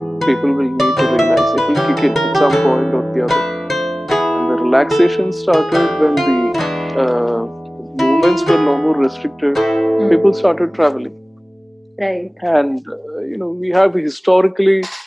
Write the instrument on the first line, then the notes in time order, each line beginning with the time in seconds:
lute
Already playing: G#2 E3 B3 G#4
0.21 B4
0.80 D5
0.97 A2 E3 C4 C5
1.19 E5
1.37 D5
1.58 B4
1.75 G2 E3 C#4 G4
1.97 A4
2.16 A#4
2.35 G4
2.50 G2 E3 C#4 A4
3.28 F2 A3 D4 B4
3.70 C5
4.08 E2 B3 E4 G#4
4.91 A4
5.53 G#4
5.72 F2 A3 D4 G4
6.17 F4
6.54 E2 E4
6.59 G#3 B3 D4
7.99 E4
8.23 F4
8.46 E2 G#3 B3 G#4
9.55 A2 C4 E4 A4 C5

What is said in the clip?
people will need to realize. It will kick in at some point or the other. When the relaxation started, when the uh, movements were no more restricted, mm. people started traveling. Right. And, uh, you know, we have historically